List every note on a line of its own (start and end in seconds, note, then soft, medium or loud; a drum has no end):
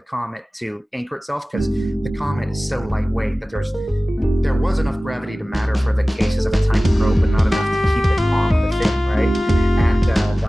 1.54 2.20 F1 medium
1.54 4.15 G#3 medium
1.54 4.17 C4 medium
1.58 4.18 D#4 medium
1.58 3.21 G4 medium
2.24 2.86 G1 medium
2.90 3.40 F1 medium
3.43 muted upright bass stroke soft
3.55 3.87 G1 medium
3.55 3.75 C5 medium
3.74 3.87 A#4 medium
3.88 4.20 G1 medium
3.88 4.07 G#4 medium
4.08 4.40 F4 medium
4.18 6.79 A3 medium
4.18 6.80 C4 medium
4.22 4.84 F1 medium
4.22 6.81 D#4 medium
4.22 6.17 G4 medium
4.87 5.50 A1 medium
5.53 6.04 C2 medium
5.53 snare medium
5.75 snare soft
6.07 muted upright bass stroke soft
6.07 snare medium
6.19 6.51 F1 medium
6.19 6.39 C5 medium
6.19 snare medium
6.39 6.71 A4 medium
6.53 6.84 G1 medium
6.53 snare medium
6.72 7.04 F4 medium
6.72 snare medium
6.84 7.48 F1 loud
6.84 7.71 G#3 medium
6.84 7.72 C4 medium
6.84 7.73 D#4 medium
6.84 7.73 G4 medium
6.84 kick medium
6.84 crash medium
6.84 ride medium
7.17 kick medium
7.38 kick medium
7.38 ride medium
7.52 8.14 G1 medium
7.52 8.20 G4 loud
7.52 snare loud
7.52 hi-hat pedal soft
7.52 ride medium
7.72 snare soft
7.84 kick medium
7.84 snare soft
8.04 kick medium
8.04 ride medium
8.17 8.80 G#1 loud
8.17 8.52 F4 loud
8.17 ride medium
8.51 8.73 D#4 medium
8.51 kick medium
8.71 9.16 F4 medium
8.71 ride soft
8.82 9.34 C2 medium
8.82 snare loud
8.82 hi-hat pedal soft
8.82 ride medium
9.15 9.39 G#3 medium
9.15 9.40 C4 medium
9.15 9.40 D#4 medium
9.15 10.44 F4 medium
9.15 9.40 G4 medium
9.35 ride medium
9.47 10.12 F1 loud
9.47 10.35 A3 medium
9.47 10.35 C4 medium
9.47 10.36 D#4 medium
9.47 10.37 G4 medium
9.47 kick medium
9.47 ride medium
9.81 kick medium
10.02 kick medium
10.02 ride medium
10.15 10.47 G1 medium
10.15 snare loud
10.15 hi-hat pedal soft
10.15 ride medium
10.36 snare soft